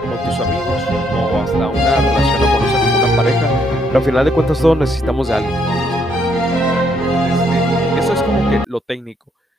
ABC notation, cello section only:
X:1
M:4/4
L:1/8
Q:1/4=139
K:Fm
V:1 name="Cello section" clef=bass
F,, F,, F,, F,, F,, F,, F,, F,, | D, D, D, D, B,, B,, B,, B,, | C, C, C, C, C, C, C, C, | F,,4 F,,4 |
F,,6 D,,2 |]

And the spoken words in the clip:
tus amigos o hasta una relación amorosa como una pareja. Pero al final de cuentas, todos necesitamos de alguien. De este, eso es como que lo técnico.